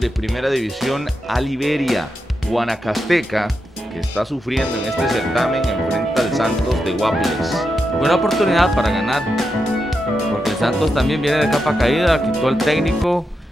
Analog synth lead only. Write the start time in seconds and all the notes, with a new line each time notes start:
4.86 E5
5.00 G#5
5.12 F#5
5.39 E5
7.00 E5
7.14 G#5
7.26 F#5
7.54 E5
8.62 G#5
8.88 A5
9.41 F#5
9.68 F#5
9.95 E5
10.08 D5
10.48 C#5
11.28 E5
11.42 G#5
11.55 F#5
11.96 E5